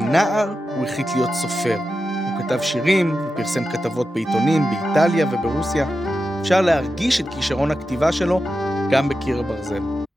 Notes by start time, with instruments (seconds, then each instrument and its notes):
Already playing: hammered dulcimer F3 G3 F4 G4
0.06 cello D3, hammered dulcimer D4, dizi D5, xiao D5, high woodblock
0.66 cello D3, hammered dulcimer D4, xiao D5, dizi D5, low woodblock
0.97 cello F3, hammered dulcimer F4, xiao F5, dizi F5
1.06 hammered dulcimer F4
1.12 hammered dulcimer F4
1.20 hammered dulcimer F4
1.28 hammered dulcimer F4, high woodblock
1.36 hammered dulcimer F4
1.43 hammered dulcimer F4
1.49 hammered dulcimer F4
1.56 hammered dulcimer F4
1.64 hammered dulcimer F4
1.72 hammered dulcimer F4
1.88 cello G3, hammered dulcimer G4, xiao G5, dizi G5
2.34 hammered dulcimer F4, xiao F5
2.41 dizi F5
2.48 cello D3, hammered dulcimer D4, dizi D5, xiao D5, high woodblock
2.93 hammered dulcimer F4
3.07 cello D3, hammered dulcimer D4, dizi D5, xiao D5
3.35 hammered dulcimer F3 F4, cello F3, xiao F5, dizi F5
3.66 high woodblock
4.24 cello G3, hammered dulcimer G4, xiao G5, dizi G5
4.46 dizi G5
4.53 hammered dulcimer F4, dizi F5
4.81 hammered dulcimer G3 G4, cello G3, dizi G5
4.85 xiao G5, high woodblock
5.14 hammered dulcimer D4
5.38 hammered dulcimer F3
5.45 cello D2, hammered dulcimer D3 G4, dizi D4, low woodblock
5.89 dizi F4
6.04 cello G2, hammered dulcimer G3, dizi G4, high woodblock
6.51 hammered dulcimer F3, dizi F4
6.66 cello D2, hammered dulcimer D3, dizi D4
6.80 hammered dulcimer D3, dizi D4
6.95 dizi C5
7.20 hammered dulcimer F3, dizi F4
7.25 cello D2, hammered dulcimer D3, dizi D4, high woodblock
7.73 hammered dulcimer F3
7.86 cello D2, hammered dulcimer D3, dizi D4
8.33 dizi F4
8.45 cello G2, hammered dulcimer G3, dizi G4, high woodblock
8.92 hammered dulcimer F3, dizi F4
9.06 cello D2, hammered dulcimer D3, dizi D4
9.24 dizi D4
9.31 hammered dulcimer D3
9.37 hammered dulcimer C3, dizi C5
9.66 cello D2, hammered dulcimer D3, dizi D4, high woodblock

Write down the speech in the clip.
נער, הוא החליט להיות סופר. הוא כתב שירים ופרסם כתבות בעיתונים באיטליה וברוסיה. אפשר להרגיש את כישרון הכתיבה שלו גם בקיר הברזל.